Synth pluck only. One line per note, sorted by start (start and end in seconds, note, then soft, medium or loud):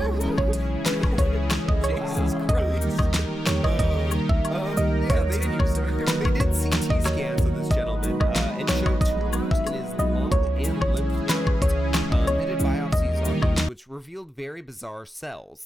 0.38 0.48 C#5 medium
0.86 0.98 B4 medium
1.19 1.30 C#5 medium
1.68 1.79 D#5 medium
1.84 2.31 C#5 medium
2.49 2.61 D#5 loud
2.99 3.09 D#5 medium
3.47 3.58 C#5 medium
3.64 3.74 D#5 medium
3.79 3.91 D#5 medium
4.29 4.40 E5 medium
4.77 4.89 D#5 medium
5.10 5.21 C#5 medium
5.60 5.70 C#5 medium
6.08 6.19 B4 medium
6.40 6.52 C#5 medium
6.90 7.01 D#5 medium
7.05 7.52 C#5 medium
7.71 7.82 D#5 loud
8.21 8.31 D#5 medium
8.69 8.80 C#5 medium
8.86 8.96 D#5 medium
9.01 9.13 D#5 medium
9.51 9.61 E5 medium
9.99 10.11 D#5 medium
10.32 10.43 C#5 loud
10.82 10.92 C#5 medium
11.29 11.41 B4 medium
11.62 11.74 C#5 medium
12.12 12.22 D#5 medium
12.27 12.74 C#5 loud
12.93 13.04 D#5 loud
13.42 13.53 D#5 medium